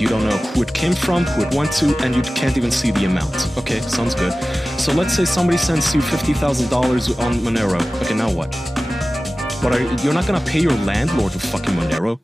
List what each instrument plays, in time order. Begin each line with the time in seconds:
Already playing: fingered electric bass G1, analog synth pad C4 A#4 D5 D#5
0.06 snare, clap, closed hi-hat, shaker
0.19 fingered electric bass C2, synth pluck C5, snare, low conga, shaker
0.30 clean electric guitar C3, brass ensemble C4 D#4 A#4 D5, snare, closed hi-hat, open hi-hat, high conga
0.43 snare, shaker
0.55 fingered electric bass C2, kick, closed hi-hat, shaker
0.68 shaker
0.79 clean electric guitar C3, closed hi-hat, open hi-hat
0.92 fingered electric bass C2, shaker
1.03 clean electric guitar A#2, snare, clap, closed hi-hat, low conga, shaker
1.16 fingered electric bass C2, clean electric guitar A#3, snare, high conga, shaker
1.26 synth pluck D#5, kick, closed hi-hat, open hi-hat
1.40 clean electric guitar C3, brass ensemble C4 D#4 A#4 D5, shaker
1.51 fingered electric bass G1, closed hi-hat, low conga, shaker
1.64 clean electric guitar C3, brass ensemble C4 D#4 A#4 D5, shaker
1.76 fingered electric bass G1, closed hi-hat, open hi-hat
1.88 clean electric guitar D#3, synth pluck A#4, kick, low conga, shaker
1.99 clean electric guitar A#2, synth pluck A#4, snare, clap, closed hi-hat, shaker
2.13 fingered electric bass C2, clean electric guitar F3, high conga, shaker
2.24 clean electric guitar C3, closed hi-hat, open hi-hat
2.36 clean electric guitar C3, snare, high conga, shaker
2.47 fingered electric bass C2, clean electric guitar C3, kick, closed hi-hat, shaker
2.61 snare, shaker
2.72 snare, closed hi-hat, open hi-hat
2.85 fingered electric bass C2, shaker
2.96 clean electric guitar A#2, snare, clap, closed hi-hat, low conga, shaker
3.09 fingered electric bass C2, shaker
3.21 kick, closed hi-hat, open hi-hat
3.33 clean electric guitar F3, brass ensemble C4 D#4 A#4 D5, snare, shaker
3.44 fingered electric bass G1, kick, open hi-hat, shaker
3.58 closed hi-hat, shaker
3.69 fingered electric bass G1, snare, closed hi-hat, open hi-hat
3.82 high conga, shaker
3.93 snare, clap, closed hi-hat, shaker
4.06 fingered electric bass C2, synth pluck C5, snare, low conga, shaker
4.17 clean electric guitar C3, brass ensemble C4 D#4 A#4 D5, kick, closed hi-hat, open hi-hat, high conga
4.30 synth pluck F5, snare, shaker
4.41 fingered electric bass C2, synth pluck C5, snare, closed hi-hat, shaker
4.54 kick, closed hi-hat, shaker
4.65 clean electric guitar C3, snare, open hi-hat
4.78 fingered electric bass C2, snare, closed hi-hat, shaker
4.90 clean electric guitar A#2, snare, clap, closed hi-hat, low conga, shaker
5.02 fingered electric bass C2, clean electric guitar A#3, snare, high conga, shaker
5.14 kick, closed hi-hat, open hi-hat
5.27 clean electric guitar C3, brass ensemble C4 D#4 A#4 D5, shaker
5.38 fingered electric bass G1, synth pluck F5, closed hi-hat, low conga, shaker
5.51 clean electric guitar C3, brass ensemble C4 D#4 A#4 D5, shaker
5.62 fingered electric bass C2, kick, closed hi-hat, open hi-hat
5.75 clean electric guitar D#3, snare, low conga, shaker
5.86 clean electric guitar A#2, kick, clap, closed hi-hat, shaker
5.99 fingered electric bass G1, clean electric guitar F3, snare, high conga, shaker
6.10 clean electric guitar C3, brass ensemble C4 D#4 A#4 D5, snare, closed hi-hat, open hi-hat
6.23 clean electric guitar C3, kick, closed hi-hat, high conga, shaker
6.35 fingered electric bass C2, clean electric guitar C3, analog synth pad F5, kick, closed hi-hat, shaker
6.48 snare, shaker
6.59 snare, closed hi-hat, open hi-hat
6.72 fingered electric bass C2, shaker
6.83 clean electric guitar A#2, snare, clap, closed hi-hat, low conga, shaker
6.96 fingered electric bass C2, shaker
7.07 kick, closed hi-hat, open hi-hat
7.20 clean electric guitar F3, brass ensemble C4 D#4 A#4 D5, snare, shaker
7.31 fingered electric bass G1, kick, open hi-hat, shaker
7.44 closed hi-hat, shaker
7.55 fingered electric bass G1, snare, closed hi-hat, open hi-hat
7.69 high conga, shaker
7.79 snare, clap, closed hi-hat, shaker
7.93 fingered electric bass C2, synth pluck C5, snare, low conga, shaker
8.03 clean electric guitar C3, brass ensemble C4 D#4 A#4 D5, snare, closed hi-hat, open hi-hat, high conga
8.18 snare, shaker
8.28 fingered electric bass C2, kick, closed hi-hat, shaker
8.42 shaker
8.52 clean electric guitar C3, closed hi-hat, open hi-hat
8.65 fingered electric bass C2, shaker
8.76 clean electric guitar A#2, snare, clap, closed hi-hat, low conga, shaker
8.89 fingered electric bass C2, clean electric guitar A#3, snare, high conga, shaker
9.01 synth pluck D#5, kick, closed hi-hat, open hi-hat
9.14 clean electric guitar C3, brass ensemble C4 D#4 A#4 D5, shaker
9.25 fingered electric bass G1, closed hi-hat, low conga, shaker
9.38 clean electric guitar C3, brass ensemble C4 D#4 A#4 D5, shaker
9.49 fingered electric bass G1, closed hi-hat, open hi-hat
9.62 clean electric guitar D#3, synth pluck A#4, kick, low conga, shaker
9.72 clean electric guitar A#2, synth pluck A#4, snare, clap, closed hi-hat, shaker
9.86 fingered electric bass C2, clean electric guitar F3, high conga, shaker
9.98 clean electric guitar C3, closed hi-hat, open hi-hat
10.10 clean electric guitar C3, snare, high conga, shaker
10.21 fingered electric bass C2, clean electric guitar C3, kick, closed hi-hat, shaker
10.35 snare, shaker
10.46 snare, closed hi-hat, open hi-hat
10.59 fingered electric bass C2, shaker
10.70 clean electric guitar A#2, snare, clap, closed hi-hat, low conga, shaker
10.83 fingered electric bass C2, shaker
10.94 kick, closed hi-hat, open hi-hat
11.08 clean electric guitar F3, brass ensemble C4 D#4 A#4 D5, snare, shaker
11.19 fingered electric bass G1, kick, open hi-hat, shaker
11.31 closed hi-hat, shaker
11.43 fingered electric bass G1, snare, closed hi-hat, open hi-hat
11.56 high conga, shaker
11.67 snare, clap, closed hi-hat, shaker
11.80 fingered electric bass C2, synth pluck C5, snare, low conga, shaker
11.91 clean electric guitar C3, brass ensemble C4 D#4 A#4 D5, snare, closed hi-hat, open hi-hat, high conga